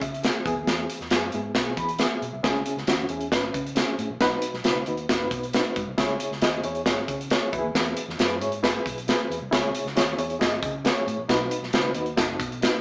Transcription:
Already playing: C#4 E4
0.01 C#3 E5, kick, closed hi-hat
0.14 closed hi-hat
0.23 G#4, snare, closed hi-hat
0.45 E2 E3 B3 E4 G#4, kick, closed hi-hat
0.56 D#2
0.67 E2, snare, closed hi-hat
0.90 closed hi-hat
1.00 E2, snare
1.10 F#2 B3 E4 G#4, snare, closed hi-hat
1.32 G#2 B3 E4 G#4, closed hi-hat
1.55 B3 E4 F#4, kick, snare, closed hi-hat
1.61 G#4
1.77 E3 B5, kick, closed hi-hat
1.89 closed hi-hat
1.99 B3 E4 G#4 E5, snare, closed hi-hat
2.22 B2, closed hi-hat
2.33 C2
2.43 C#2 C#3 C#4 E4 G#4, kick, snare, closed hi-hat
2.66 closed hi-hat
2.77 C#2, snare
2.87 D#2 C#4 E4 F#4, snare, closed hi-hat
3.09 E2 C#4 E4 G#4, closed hi-hat
3.21 closed hi-hat
3.32 G#1 C#4 E4 B4, kick, snare, closed hi-hat
3.54 C#3, kick, closed hi-hat
3.67 closed hi-hat
3.75 C#4 D#4 G#4, snare, closed hi-hat
3.82 E4
3.98 A2, closed hi-hat
4.10 A#1
4.20 B1 B2 D#4 F#4 B4, kick, snare, closed hi-hat
4.42 closed hi-hat
4.54 B1, snare
4.64 C#2 D#4 F#4 B4, snare, closed hi-hat
4.86 D#2 D#4 F#4 B4, closed hi-hat
4.97 closed hi-hat
5.09 F#1 D#4 F#4 A#4, kick, snare, closed hi-hat
5.16 B4
5.31 B2, kick, closed hi-hat
5.43 closed hi-hat
5.53 D4 F#4 B4, snare, closed hi-hat
5.59 D#4
5.76 G#2, kick, closed hi-hat
5.87 C2
5.98 C#2 C#3 E4 G#4 C#5, kick, snare, closed hi-hat
6.20 closed hi-hat
6.31 C#2, snare
6.42 D#2 E4 G#4 D#5, snare, closed hi-hat
6.63 E2 E4 G#4 C#5, closed hi-hat
6.75 closed hi-hat
6.86 G#1 D#4 G#4 C#5, kick, snare, closed hi-hat
6.91 E4
7.08 C#3, kick, closed hi-hat
7.21 closed hi-hat
7.30 E4 G#4 C#5, snare, closed hi-hat
7.53 E2 E3 E4 F#4 B4, kick, closed hi-hat
7.59 G#4
7.63 D#2
7.75 E2, snare, closed hi-hat
7.97 closed hi-hat
8.08 E2, snare
8.19 F#2 E4 G#4 B4, snare, closed hi-hat
8.41 G#2 E4 G#4 C#5, closed hi-hat
8.52 closed hi-hat
8.63 E4 G#4 B4, kick, snare, closed hi-hat
8.85 B1, kick, closed hi-hat
8.98 closed hi-hat
9.07 E4 G#4 B4, snare, closed hi-hat
9.30 E2, closed hi-hat
9.41 C2
9.51 C#2 C#3 E4 G#4 C#5, kick, snare, closed hi-hat
9.75 closed hi-hat
9.85 C#2, snare
9.95 D#2 E4 G#4 C#5, snare, closed hi-hat
10.17 E2 E4 G#4 C#5, closed hi-hat
10.30 closed hi-hat
10.39 G#1 E4 G#4 D#5, kick, snare, closed hi-hat
10.62 C#3, kick, closed hi-hat
10.84 E4 G#4 B4, snare, closed hi-hat
10.90 C#5
11.07 A2, closed hi-hat
11.18 A#1
11.29 B1 B2 D#4 F#4 B4, kick, snare, closed hi-hat
11.51 closed hi-hat
11.62 B1, snare
11.73 C#2 D#4 F#4 B4, snare, closed hi-hat
11.94 D#2 D#4 F#4 B4, closed hi-hat
12.06 closed hi-hat
12.17 F#1 D#4 F#4 A4, kick, snare, closed hi-hat
12.40 B2, kick, closed hi-hat
12.52 closed hi-hat
12.61 D#4 F#4 B4, snare, closed hi-hat

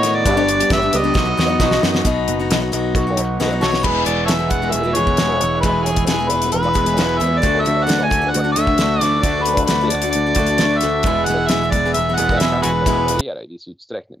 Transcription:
Already playing: A2 D#3 B4 C#5 D#5 F#5 D#6
0.03 D#3 B3 D#4 F#4, snare, closed hi-hat
0.15 D5
0.26 G1 G2 D3 G3 B3 D4 G4 D5 G5 D6, kick, closed hi-hat
0.37 G2 D3 G3 B3 D4 G4
0.49 G3 B3 D4 G4, closed hi-hat
0.60 G3 B3 D4 G4, closed hi-hat
0.70 G1 G3 B3 D4 G4 E5, kick, snare, closed hi-hat
0.82 G3 B3 D4 G4
0.92 C#2 G3 B3 D4 G4, closed hi-hat
0.97 D#5
1.04 G3 B3 D4 G4
1.13 B1 B2 F#3 B3 D#4 F#4 B4 D#5 F#5 D#6, kick, snare
1.25 B3 D#4 F#4
1.37 E2 F#3 B3 D#4 F#4, snare
1.48 B3 D#4 F#4
1.60 B1 B2 F#3 B3 D#4 F#4, kick, snare
1.71 snare
1.83 F#2 F#3 B3 D#4 F#4, snare
1.95 snare
2.05 B1 B2 F#3 B3 D#4 F#4, kick, closed hi-hat
2.28 F#1 B3, closed hi-hat
2.39 B3 D#4 F#4
2.51 B1 B2 F#3 B3 D#4 F#4, snare, closed hi-hat
2.60 B3 D#4 F#4
2.72 B1 F#3 B3 D#4 F#4, closed hi-hat
2.95 B1 F#4, kick, closed hi-hat
3.07 B3 D#4 F#4
3.17 B1 D#4, closed hi-hat
3.40 B1 B2 F#3 B3 D#4 F#4, snare
3.51 B3 D#4 F#4
3.61 B1 F#3 B3 D#4 F#4 A4 C#5, snare
3.71 B3 D#4 F#4, snare
3.83 E1 E2 B2 E3 G#3 B3 G#4 B4 G#5 E6, kick, crash
3.87 E5
4.05 E1 E3 G#3 B3 G#4 D5, closed hi-hat
4.26 E2 B2 E3 G#3 B3 A4 C#5 E5, snare, closed hi-hat
4.30 E1 G#4
4.39 E3 G#3 B3 G#4
4.50 E1 E3 G#3 B3 G#4 F#5, kick, closed hi-hat
4.62 E3 G#3 B3 G#4
4.72 E1 E3 G#3 B3 G#4 E5, closed hi-hat
4.83 E3 G#3 B3 G#4
4.95 E1 B2 E3 G#3 B3 G#4 C#5, closed hi-hat
4.99 E2
5.07 E3 G#3 B3 G#4, kick
5.17 E1 E2 B2 E3 G#3 B3 G#4, snare, closed hi-hat
5.41 E1 E3 G#3 B3 G#4, closed hi-hat
5.61 E1 E2 B2 E3 G#3 B3 G#4 B4, kick, closed hi-hat
5.83 E3 G#3 B3 G#4, closed hi-hat
5.88 G#4
5.96 kick, closed hi-hat
6.06 E1 E2 B2 E3 G#3 B3 G#4, snare, closed hi-hat
6.18 E3 G#3 B3 G#4
6.29 E1 E3 G#3 B3 G#4 B4, closed hi-hat
6.42 E3 G#3 B3 G#4, closed hi-hat
6.52 E1 B4, closed hi-hat
6.63 E3 G#3 B3 G#4
6.73 E1 E3 G#3 B3 G#4, kick, closed hi-hat
6.78 E2 B2
6.86 E3 G#3 B3 G#4, closed hi-hat
6.97 E1 E2 B2 E3 G#3 B3 G#4, snare, closed hi-hat
7.18 E2 E3 G#3 B3 G#4 E5, closed hi-hat
7.39 D3 D5
7.43 D2 A3 D4 F#4 A4 D5 F#5 D6, kick, closed hi-hat
7.61 D3 E5
7.66 D2 A3 D4 F#4, closed hi-hat
7.84 D3 A3 F#5
7.88 D2 D4 F#4, snare, closed hi-hat
7.98 A3 D4 F#4
8.05 G#5
8.10 D2 D3 A3 D4 F#4, kick, closed hi-hat
8.21 A3 D4 F#4
8.30 F#5
8.34 D2, closed hi-hat
8.44 A3 D4 F#4
8.52 E5
8.56 D2 D3 A3 D4 F#4, closed hi-hat
8.67 A3 D4 F#4, kick
8.78 D2 D3 A3 D4 F#4, snare, closed hi-hat
9.01 D2 D3 A3 D4 F#4 D5, snare, closed hi-hat
9.22 D2 D3 A3 D4 F#4 D5, kick, closed hi-hat
9.43 D3 B4, closed hi-hat
9.48 A3 D4 F#4
9.57 kick, closed hi-hat
9.66 D3 B4, snare, closed hi-hat
9.70 D2 A3 D4 F#4
9.81 A3 D4 F#4
9.89 D3 A3 D4 D5, closed hi-hat
9.93 D2 F#4
10.02 A3 D4 F#4, closed hi-hat
10.11 D5, closed hi-hat
10.15 D2
10.26 A3 D4 F#4
10.35 D2 D3 A3, kick, closed hi-hat
10.39 D4 F#4
10.46 D4 F#4, closed hi-hat
10.51 A3
10.58 D2 D3 A3 D4 F#4, snare, closed hi-hat
10.78 E5, closed hi-hat
10.82 D2 D3 A3 D4 F#4, snare
11.03 E1 E2 B2 E3 G#3 B3 G#4 B4 E5 G#5 E6, kick, closed hi-hat
11.25 E1 E3 G#3 F#5, closed hi-hat
11.30 B3 G#4
11.48 E1 E2 B2 E3 G#3 B3 G#4 E5, snare, closed hi-hat
11.63 G#3 B3 G#4
11.71 E1 E3 D5, kick, closed hi-hat
11.75 G#3 B3 G#4
11.85 E3 G#3 B3 G#4
11.94 E1 E3 G#3 E5, closed hi-hat
11.98 B3 G#4
12.09 E3 G#3 B3 G#4
12.15 E3 G#3 F#5, closed hi-hat
12.20 E1 E2 B2 B3 G#4
12.29 E3 G#3 B3 G#4, kick
12.40 E1 E2 B2 E3 G#3 B3 G#4 E5, snare, closed hi-hat
12.62 E1 E3 G#3 B3 F#4 G#4 B4, closed hi-hat
12.86 E1 E2 B2 E3 G#3 B3 G#4 D6, kick, closed hi-hat
13.08 E3 G#3 B3 G#4, closed hi-hat

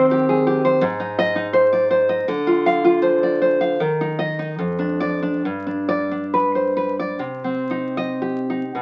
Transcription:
Already playing: D#3 C4
0.11 G4
0.29 G#4
0.47 G4
0.65 C5
0.81 G#2
1.00 D#4
1.19 D#5
1.36 D#4
1.53 C5
1.73 D5
1.91 C5
2.09 D#5
2.28 D3
2.47 F4
2.66 F5
2.84 F4
3.02 C5
3.23 D5
3.42 C5
3.61 F5
3.80 D#3
4.01 D#4
4.19 D#5
4.39 D#4
4.58 F2
4.79 D4
5.00 D5
5.23 D4
5.45 G2
5.67 D4
5.89 D5
6.11 D4
6.34 B4
6.55 C5
6.77 B4
6.99 D5
7.19 C3
7.44 C4
7.71 D#4
7.97 D#5
8.22 G4
8.50 D#4
8.75 B2

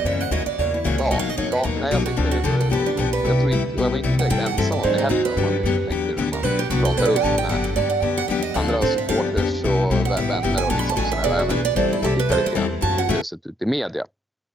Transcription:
0.04 F#2 C#3 E3 A#3 C#4 F#4 E5
0.21 F#5
0.31 D#2 C#3 E3 A#3 C#4 F#4 D#5
0.46 D5, muted upright bass stroke
0.58 E2 C#3 E3 A#3 C#4 F#4 C#5
0.74 E4
0.84 C#2 C#3 E3 A#3 C#4 F#4 G#4
0.98 C#5
1.10 D#2 B2 F#3 A#3 D#4 F#4 D#5
1.19 F5
1.27 D#5, muted upright bass stroke
1.37 F2 B2 F#3 A#3 D#4 F#4 C#5
1.52 B4
1.63 D#2 B2 F#3 A#3 D#4 F#4 A#4
1.79 G#4
1.91 B1 B2 F#3 A#3 D#4 F#4 G4
2.06 F#4
2.16 D2 D3 F3 C4 D4 F4 A4
2.31 F#4
2.43 C2 D3 F3 C4 D4 G4 A4
2.61 A4
2.70 G1 D3 F3 B3 D4 G4 B4
2.86 D4
2.97 B1 D3 F3 B3 D4 F4 G4
3.13 B4
3.24 C2 C3 G3 B3 E4 G4
3.51 D2 C3 G3 B3 E4 G4
3.77 B1 C3 G3 B3 E4 G4
4.03 C2 C3 G3 B3 E4 G4
4.19 F#5
4.30 A2 E3 G3 C4 E4 A4 G5
4.46 F#5
4.57 G2 E3 G3 C4 E4 A4 E5
4.72 D5
4.83 G#2 D#3 F#3 C4 D#4 G#4 C5
4.98 D#4
5.09 D#2 D#3 F#3 C4 D#4 F#4 G#4
5.25 B4
5.36 G2 D3 F#3 B3 D4 G4
5.63 F#2 D3 F#3 B3 D4 G4
5.89 E2 D3 F#3 B3 D4 G4
6.17 D2 D3 F#3 B3 D4 G4
6.33 A#4
6.43 B1 D3 F#3 B3 D4 G4 B4
6.59 G4
6.70 C2 D3 F#3 B3 D4 F#4 G4
6.85 A4
6.97 B1 D3 F#3 B3 D4 G4 B4
7.05 D5
7.16 F#5
7.23 A1 D3 F#3 B3 D4 G4 A5
7.38 G5
7.49 G1 D3 F#3 B3 D4 G4 F#5
7.64 A4
7.76 G2 D3 F#3 B3 D4 G4 D5
7.90 F#5
8.01 F#2 D3 F#3 B3 D4 G4 G5
8.18 F#5
8.28 E2 D3 F#3 B3 D4 G4 E5
8.42 D#5
8.54 D2 D3 F3 C4 D4 A4 F5
8.68 A4
8.81 A2 D3 F3 C4 D4 A4 C5
8.98 E5
9.09 G2 D3 F3 B3 D4 G4 F5
9.36 F2 D3 F3 B3 D4 G4
9.64 C2 C3 G3 B3 E4 G4
9.90 B1 C3 G3 B3 E4 G4
10.05 F#5
10.17 A1 C3 G3 B3 E4 G4 E5
10.31 F#5
10.43 G1 C3 G3 B3 E4 G4 G5
10.58 G#5
10.70 B1 B2 F#3 A3 D4 F#4 A5
10.79 B5
10.89 A5
10.96 A1 B2 F#3 A3 D4 F#4 G#5
11.12 E5
11.23 E1 E3 B3 D4 G#4 D5
11.39 F#4
11.49 B1 E3 B3 D4 G#4 B4
11.65 D5
11.76 A1 E3 G3 C4 E4 A4 C5
11.92 E4, muted upright bass stroke
12.02 C2 E3 G3 C4 E4 G4 A4
12.19 B4
12.29 D2 E3 G3 C4 E4 A4 C5
12.45 E4, muted upright bass stroke
12.55 E2 E3 G3 C4 E4 A4
12.81 F#2 C#3 E3 A3 C#4 F#4 A5
12.98 F#5
13.09 A2 C#3 E3 A3 C#4 F#4 E5

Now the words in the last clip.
Ja, ja, nej, jag tänker det. Då är nog, jag tror inte, och jag var inte direkt ensam om det heller om man liksom tänker när man pratar runt med andra supporters och vänner och liksom sådär. Och även om man tittar lite grann hur det sett ut i media.